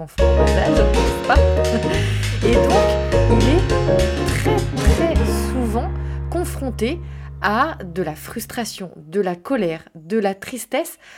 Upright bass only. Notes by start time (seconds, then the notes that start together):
0.18 C#2
0.67 muted upright bass stroke
0.77 A#1
1.06 D2
1.35 D#2
1.94 G#1
2.53 C#2
3.12 G#1
3.69 F1
3.99 D2
4.28 G#1
4.76 muted upright bass stroke
4.86 C#2
5.15 C#2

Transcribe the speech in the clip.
enfants en bas âge, n'est-ce pas? Et donc, il est très très souvent confronté à de la frustration, de la colère, de la tristesse,